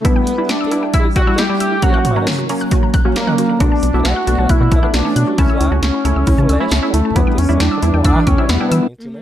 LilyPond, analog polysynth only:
\new Staff \with { instrumentName = "Analog polysynth" } { \time 4/4 \key e \dorian \tempo 4 = 135 <g d' e'>8 r16 <g d' e'>8 r16 <g d' e'>4 r16 <g d' e'>8 <g d' e'>8 r16 | <fis ais cis'>8 r16 <fis ais cis'>8 r16 <fis ais cis'>4 r16 <fis ais cis'>8 <fis ais cis'>8 r16 | <a b d'>8 r16 <a b e'>8 r16 <a b d'>4 r16 <a b d'>8 <a b cis'>8 r16 | <a cis' e'>8 r16 <a cis' fis'>8 r16 <a cis' e'>4 r16 <a cis' e'>8 <a cis' e'>8 r16 |
<g d' e'>8 r16 <g d' e'>8 r16 <g d' e'>4 r16 <g d' e'>8 <g d' e'>8 r16 | }